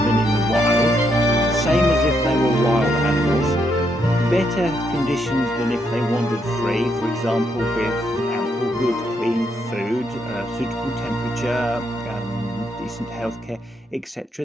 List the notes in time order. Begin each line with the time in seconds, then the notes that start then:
Already playing: A1 A2 G3 D4 A5
0.27 G5
0.53 A#1 A#2 F3 D4 D5 F5 D6
0.97 C5 C6
1.11 A#1 A#2 G3 D4 D5 G5 D6
1.54 D5 D6
1.67 C2 C3 G3 C4 D#5 D#6
2.10 C5 C6
2.24 C2 C3 A3 D#4 D#5 G5
2.53 F4 F5
2.81 D2 D3 A#3 F4 A#4 F5 A#5
3.26 G4 G5
3.41 F1 F2 C4 F4 A4 C5 A5
3.56 G4 G5
3.71 A4 A5
4.02 A#1 A#2 D4 F4 A#4 D5 A#5
4.64 D4 G5
4.95 F4 F5
5.25 A#1 A#2 F4 A#4 F5 A#5
5.55 D4 D5 G#5
5.70 G4
5.84 A#2 F4 G#4 F5 A#5
6.14 D4 D5 G#5
6.30 G#4
6.43 A#1 A#2 G4 D#5 A#5
6.59 F4
6.71 D#4 G4 A#4 G5
6.99 A#2 D#4 G4 D#5 A#5
7.29 D#4 G4 A#4 G5
7.57 A#1 A#2 G4 A#4 D#5 A#5
7.86 D#4 A#4 G5
8.02 F4
8.14 A#2 G4 D#5 A#5
8.43 D#4 A#4 G5
8.60 G4
8.73 A#1 A#2 A3 F4 D#5 C6
8.90 D#4
9.03 C4 F4 F5 A5
9.34 A#2 A3 D#5 C6
9.66 C4 F5 A5
9.98 A#1 A#2 D4 A#4 F5 A#5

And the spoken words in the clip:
than in the wild, same as if they were wild animals, better conditions than if they wandered free, for example, with ample, good, clean food, uh, suitable temperature, um, decent healthcare, etc.,